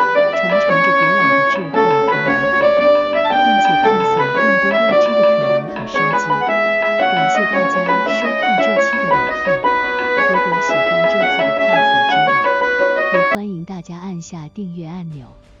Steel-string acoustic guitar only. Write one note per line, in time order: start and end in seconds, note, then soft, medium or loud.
0.00 0.15 E3 medium
0.00 0.16 G3 medium
0.00 0.16 B3 medium
0.00 0.17 G4 medium
0.16 0.25 E2 medium
0.16 0.25 B2 medium
0.16 0.25 E3 medium
0.16 0.25 G3 medium
0.16 0.24 B3 medium
0.16 0.22 G4 medium
0.24 0.44 E3 soft
0.24 0.43 G3 soft
0.24 0.43 B3 medium
0.24 0.42 G4 medium
0.43 0.50 E3 soft
0.43 0.50 G3 soft
0.43 0.51 B3 soft
0.43 0.51 G4 medium
0.51 0.67 E3 medium
0.51 0.68 G3 medium
0.51 0.67 B3 medium
0.51 0.69 G4 medium
0.68 0.77 A2 medium
0.68 0.77 E3 medium
0.68 0.77 B3 medium
0.68 0.77 C#4 medium
0.68 0.75 E4 medium
0.76 0.95 B3 soft
0.76 0.93 C#4 soft
0.76 0.92 E4 soft
0.93 1.01 B3 soft
0.93 1.02 C#4 soft
0.93 1.03 E4 medium
1.01 1.18 E3 medium
1.01 1.19 B3 medium
1.01 1.20 C#4 medium
1.01 1.20 E4 medium
1.19 1.29 A2 medium
1.19 1.29 E3 loud
1.19 1.29 B3 medium
1.19 1.29 C#4 loud
1.19 1.27 E4 loud
1.28 1.48 B3 soft
1.28 1.47 C#4 medium
1.28 1.45 E4 medium
1.46 1.56 B3 soft
1.46 1.57 C#4 medium
1.46 1.56 E4 medium
1.55 1.73 E3 medium
1.55 1.74 B3 medium
1.55 1.74 C#4 medium
1.55 1.75 E4 medium
1.74 1.82 F#2 medium
1.74 1.83 C#3 medium
1.74 1.83 F#3 medium
1.74 1.83 A3 medium
1.74 1.83 C#4 medium
1.74 1.81 F#4 medium
1.83 2.01 F#3 medium
1.83 2.00 A3 soft
1.83 2.00 C#4 soft
1.83 1.98 F#4 medium
1.99 2.07 F#3 soft
1.99 2.08 A3 soft
1.99 2.09 C#4 soft
1.99 2.08 F#4 soft
2.08 2.25 F#3 medium
2.08 2.26 A3 medium
2.08 2.26 C#4 medium
2.08 2.26 F#4 medium
2.26 2.35 F#2 medium
2.26 2.35 C#3 medium
2.26 2.35 F#3 medium
2.26 2.35 A3 medium
2.26 2.35 C#4 medium
2.26 2.34 F#4 medium
2.35 2.54 F#3 soft
2.35 2.54 A3 soft
2.35 2.52 C#4 soft
2.35 2.51 F#4 medium
2.53 2.59 F#3 soft
2.53 2.60 A3 medium
2.53 2.61 C#4 soft
2.53 2.61 F#4 medium
2.60 2.78 F#3 medium
2.60 2.79 A3 medium
2.60 2.79 C#4 medium
2.60 2.80 F#4 medium
2.78 2.87 G2 medium
2.78 2.87 D3 medium
2.78 2.88 G3 medium
2.78 2.87 B3 medium
2.78 2.86 D4 medium
2.78 2.85 G4 medium
2.86 3.06 G3 soft
2.86 3.05 B3 soft
2.86 3.04 D4 medium
2.86 3.02 G4 medium
3.03 3.11 G3 soft
3.03 3.12 B3 soft
3.03 3.13 D4 soft
3.03 3.13 G4 soft
3.12 3.30 G3 medium
3.12 3.31 B3 medium
3.12 3.31 D4 medium
3.12 3.31 G4 medium
3.30 3.40 G2 medium
3.30 3.40 D3 medium
3.30 3.40 G3 medium
3.30 3.40 B3 medium
3.30 3.39 D4 medium
3.30 3.37 G4 loud
3.38 3.58 G3 soft
3.38 3.57 B3 medium
3.38 3.56 D4 medium
3.38 3.55 G4 soft
3.56 3.64 G3 soft
3.56 3.65 B3 medium
3.56 3.66 D4 medium
3.56 3.66 G4 medium
3.65 3.83 G3 medium
3.65 3.84 B3 medium
3.65 3.85 D4 medium
3.65 3.85 G4 medium
3.83 3.92 C#3 medium
3.83 3.93 E3 medium
3.83 3.93 G3 medium
3.83 3.92 B3 medium
3.83 3.91 G4 medium
3.92 4.12 G3 soft
3.92 4.11 B3 medium
3.92 4.09 G4 medium
4.10 4.20 G3 soft
4.10 4.20 B3 soft
4.10 4.19 G4 soft
4.20 4.36 E3 medium
4.20 4.38 G3 medium
4.20 4.38 B3 medium
4.20 4.38 G4 medium
4.36 4.45 A2 medium
4.36 4.46 E3 medium
4.36 4.46 G3 medium
4.36 4.45 C#4 medium
4.36 4.44 G4 medium
4.45 4.64 G3 soft
4.45 4.63 C#4 medium
4.45 4.61 G4 medium
4.62 4.71 G3 medium
4.62 4.72 C#4 medium
4.62 4.71 G4 medium
4.71 4.87 E3 medium
4.71 4.88 G3 medium
4.71 4.89 C#4 medium
4.71 4.90 G4 medium
4.88 4.97 D3 medium
4.88 4.98 A3 medium
4.88 4.98 E4 medium
4.88 4.96 F#4 medium
4.97 5.17 A3 soft
4.97 5.16 E4 soft
4.97 5.14 F#4 medium
5.15 5.23 A3 soft
5.15 5.24 E4 soft
5.15 5.24 F#4 soft
5.23 5.41 D3 medium
5.23 5.41 A3 medium
5.23 5.42 E4 medium
5.27 5.42 F#4 medium
5.41 5.50 B2 medium
5.41 5.50 F#3 medium
5.41 5.51 A3 loud
5.41 5.50 D#4 medium
5.41 5.48 F#4 medium
5.49 5.68 A3 soft
5.49 5.67 D#4 medium
5.49 5.65 F#4 medium
5.67 5.76 A3 soft
5.67 5.77 D#4 medium
5.67 5.76 F#4 medium
5.76 5.94 F#3 medium
5.76 5.94 A3 medium
5.76 5.95 D#4 medium
5.76 5.96 F#4 medium
5.93 6.12 E2 medium
5.93 6.12 B2 medium
5.93 6.12 E3 medium
5.93 6.12 G#3 medium
5.93 6.12 B3 medium
5.93 6.10 G#4 medium
6.11 6.28 E3 soft
6.11 6.29 G#3 soft
6.11 6.30 B3 soft
6.11 6.29 G#4 medium
6.29 6.46 E3 soft
6.29 6.46 G#3 medium
6.29 6.45 B3 medium
6.29 6.45 G#4 medium
6.46 6.65 E2 medium
6.46 6.65 B2 medium
6.46 6.61 E3 medium
6.46 6.63 G#3 medium
6.46 6.64 B3 medium
6.46 6.64 G#4 medium
6.62 6.81 E3 medium
6.62 6.82 G#3 medium
6.62 6.81 B3 medium
6.62 6.80 G#4 medium
6.81 6.98 E3 soft
6.81 7.00 G#3 soft
6.81 7.00 B3 soft
6.81 6.99 G#4 soft
6.99 7.17 F#2 medium
6.99 7.17 C#3 medium
6.99 7.17 E3 medium
6.99 7.16 A3 medium
6.99 7.16 C#4 medium
6.99 7.14 F#4 medium
7.15 7.33 E3 soft
7.15 7.34 A3 soft
7.15 7.35 C#4 medium
7.15 7.34 F#4 soft
7.34 7.52 E3 medium
7.34 7.52 A3 medium
7.34 7.52 C#4 medium
7.34 7.52 F#4 medium
7.53 7.71 F#2 medium
7.53 7.71 C#3 medium
7.53 7.70 E3 medium
7.53 7.71 A3 medium
7.53 7.70 C#4 medium
7.53 7.70 F#4 medium
7.71 7.88 E3 medium
7.71 7.89 A3 medium
7.71 7.88 C#4 medium
7.71 7.87 F#4 medium
7.88 8.06 E3 soft
7.88 8.06 A3 soft
7.88 8.06 C#4 soft
7.88 8.06 F#4 medium
8.06 8.23 A2 medium
8.06 8.24 E3 medium
8.06 8.24 A3 medium
8.06 8.24 C#4 medium
8.06 8.22 E4 medium
8.23 8.40 A3 soft
8.23 8.41 C#4 medium
8.23 8.41 E4 medium
8.40 8.58 E3 medium
8.40 8.58 A3 medium
8.40 8.58 C#4 medium
8.40 8.57 E4 medium
8.59 8.77 A2 medium
8.59 8.74 E3 medium
8.59 8.76 A3 medium
8.59 8.76 C#4 medium
8.59 8.76 E4 medium
8.76 8.93 E3 medium
8.76 8.94 A3 medium
8.76 8.94 C#4 medium
8.76 8.93 E4 medium
8.95 9.13 A3 soft
8.95 9.12 C#4 soft
8.95 9.11 E4 medium
9.12 9.29 B2 medium
9.12 9.29 F#3 medium
9.12 9.30 B3 medium
9.12 9.30 D#4 medium
9.12 9.28 F#4 medium
9.29 9.47 B3 soft
9.29 9.47 D#4 soft
9.29 9.46 F#4 medium
9.47 9.64 F#3 medium
9.47 9.65 B3 medium
9.47 9.65 D#4 medium
9.47 9.64 F#4 medium
9.65 9.83 B2 medium
9.65 9.80 F#3 medium
9.65 9.81 B3 medium
9.65 9.82 D#4 medium
9.65 9.82 F#4 medium
9.82 9.99 F#3 medium
9.82 9.99 B3 medium
9.82 10.00 D#4 medium
9.82 9.98 F#4 medium
9.99 10.17 B3 soft
9.99 10.17 D#4 soft
9.99 10.16 F#4 soft
10.17 10.34 E2 medium
10.17 10.34 B2 medium
10.17 10.35 E3 medium
10.17 10.35 B3 medium
10.17 10.34 E4 medium
10.17 10.33 G#4 medium
10.34 10.50 E3 soft
10.34 10.51 B3 soft
10.34 10.52 E4 soft
10.34 10.52 G#4 medium
10.52 10.69 E3 medium
10.52 10.69 B3 medium
10.52 10.69 E4 medium
10.52 10.68 G#4 medium
10.69 10.88 E2 medium
10.69 10.88 B2 medium
10.69 10.85 E3 medium
10.69 10.87 B3 medium
10.69 10.87 E4 medium
10.69 10.86 G#4 medium
10.86 11.04 E3 medium
10.86 11.05 B3 medium
10.86 11.05 E4 medium
10.90 11.04 G#4 medium
11.05 11.23 E3 soft
11.05 11.23 B3 soft
11.05 11.23 E4 soft
11.05 11.22 G#4 medium
11.22 11.39 F#2 medium
11.22 11.40 C#3 medium
11.22 11.40 F#3 medium
11.22 11.40 A3 medium
11.22 11.39 C#4 medium
11.22 11.38 G#4 medium
11.39 11.55 F#3 soft
11.39 11.57 A3 soft
11.39 11.57 C#4 soft
11.39 11.57 G#4 medium
11.56 11.74 F#3 medium
11.56 11.75 A3 medium
11.56 11.74 C#4 medium
11.56 11.73 G#4 medium
11.74 11.93 F#2 medium
11.74 11.93 C#3 medium
11.74 11.90 F#3 medium
11.74 11.91 A3 medium
11.74 11.92 C#4 medium
11.74 11.92 G#4 medium
11.91 12.09 F#3 medium
11.91 12.10 A3 medium
11.91 12.10 C#4 medium
11.91 12.08 G#4 medium
12.10 12.26 F#3 soft
12.10 12.27 A3 medium
12.10 12.28 C#4 soft
12.10 12.27 G#4 medium
12.27 12.44 B3 medium
12.27 12.45 D#4 medium
12.27 12.45 F#4 medium
12.27 12.43 C#5 medium
12.44 12.61 D#4 soft
12.44 12.62 F#4 soft
12.44 12.62 C#5 medium
12.61 12.79 B3 medium
12.61 12.80 D#4 medium
12.61 12.79 F#4 medium
12.61 12.78 C#5 medium
12.79 12.95 B3 medium
12.79 12.96 D#4 medium
12.79 12.97 F#4 medium
12.79 12.97 C#5 medium
12.96 13.14 B3 medium
12.96 13.15 D#4 medium
12.96 13.16 F#4 medium
12.96 13.14 C#5 medium
13.15 13.32 D#4 soft
13.15 13.31 F#4 soft
13.15 13.32 C#5 medium
13.31 13.35 E2 medium
13.31 13.35 E3 medium